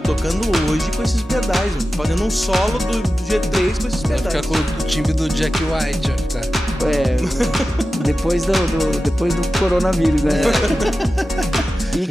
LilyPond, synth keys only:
\new Staff \with { instrumentName = "Synth keys" } { \time 4/4 \key ees \minor \tempo 4 = 120 <bes ees' ges' des''>4. <bes ees' ges' des''>4 <bes ees' ges' des''>16 r4 r16 | <bes ees' ges' des''>4. <bes ees' ges' des''>4 <bes ees' ges' des''>16 r4 r16 | <bes ees' ges' des''>4. <bes ees' ges' des''>4 <bes ees' ges' des''>16 r4 r16 | <bes ees' ges' des''>4. <bes ees' ges' des''>4 r16 <bes ees' ges' des''>4~ <bes ees' ges' des''>16 |
<bes des' ges' des''>4. <bes des' ges' des''>4 <bes des' ges' des''>16 r4 r16 | <bes des' ges' des''>4. <bes des' ges' des''>4 <bes des' ges' des''>16 r4 r16 | }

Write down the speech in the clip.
tocando hoje com esses pedais, mano. Fazendo um solo do G3 com esses Vai pedais. ficar com o time do Jack White, vai ficar. É, depois do, do- depois do coronavírus, né? E,